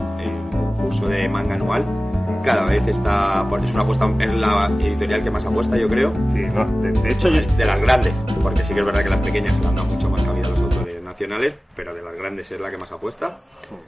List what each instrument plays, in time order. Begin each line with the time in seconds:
0.00 upright bass E2, nylon-string guitar E3 G3 C#4 E4
0.25 nylon-string guitar G3 C#4 E4
0.52 upright bass A1, nylon-string guitar A2 G3 C4 D4
0.78 nylon-string guitar G3 C4 D4
0.90 upright bass A1
1.06 upright bass A1, nylon-string guitar A2
1.20 nylon-string guitar G3 C4 D4
1.44 upright bass F#2
1.59 upright bass B1, nylon-string guitar B2 F#3 A3 D#4
1.86 nylon-string guitar F#3 A3 D#4
2.13 upright bass F#2, nylon-string guitar F#2
2.27 nylon-string guitar F#3 A3 D#4
2.51 nylon-string guitar G3 D4 F4
2.66 upright bass B1, nylon-string guitar B2
2.92 nylon-string guitar G3 D4 F4
3.05 upright bass D2
3.20 upright bass B1, nylon-string guitar B2
3.34 nylon-string guitar G3 D4 F4
3.59 upright bass B2
3.74 upright bass C2, nylon-string guitar C3 A3 E4 G4
4.01 nylon-string guitar A3 E4 G4
4.28 upright bass C#2, nylon-string guitar G3
4.42 nylon-string guitar A3 E4 G4
4.67 nylon-string guitar A3 C4 F#4
4.81 upright bass D2, nylon-string guitar D3
5.08 nylon-string guitar A3 C4 F#4
5.20 upright bass A1
5.35 upright bass D2, nylon-string guitar A2
5.50 nylon-string guitar A3 C4 F#4
5.73 upright bass D3, nylon-string guitar A3 C4 F#4
5.89 upright bass D2, nylon-string guitar D3 A3 C4 F#4
6.15 upright bass C2, nylon-string guitar A3 C4 F#4
6.43 upright bass B1, nylon-string guitar A2
6.56 nylon-string guitar A3 C4 F#4
6.68 upright bass A1
6.95 upright bass G1, nylon-string guitar G3 D4 F#4 B4, kick, closed hi-hat
7.09 cross-stick, closed hi-hat
7.21 nylon-string guitar D4 F#4 B4, closed hi-hat
7.32 upright bass D2, kick, cross-stick, closed hi-hat
7.49 upright bass G1, nylon-string guitar D3, kick, closed hi-hat
7.63 nylon-string guitar D4 F#4 B4, cross-stick
7.75 closed hi-hat
7.86 upright bass E2, kick
8.02 upright bass A1, nylon-string guitar A2 G3 C#4 E4, kick, cross-stick, closed hi-hat
8.28 nylon-string guitar G3 C#4 E4, cross-stick, closed hi-hat
8.40 kick, closed hi-hat
8.56 upright bass E2, nylon-string guitar E3, kick, cross-stick, closed hi-hat
8.70 nylon-string guitar G3 C#4 E4, closed hi-hat
8.82 closed hi-hat
8.94 kick, cross-stick, closed hi-hat
9.09 upright bass A1, nylon-string guitar A2 G3 C4 D4, kick, closed hi-hat
9.23 cross-stick, closed hi-hat
9.35 closed hi-hat
9.47 upright bass A1, nylon-string guitar G3 C4 D4, kick, cross-stick
9.62 upright bass A1, nylon-string guitar A2, kick, closed hi-hat
9.76 cross-stick, closed hi-hat
9.89 nylon-string guitar G3 C4 D4, closed hi-hat
10.00 upright bass A1, kick
10.17 upright bass B1, nylon-string guitar B2 G3 D4 F4, kick, cross-stick, closed hi-hat
10.31 closed hi-hat
10.43 cross-stick, closed hi-hat
10.56 nylon-string guitar G3 D4 F4, kick
10.71 upright bass B1, nylon-string guitar B2, kick, cross-stick, closed hi-hat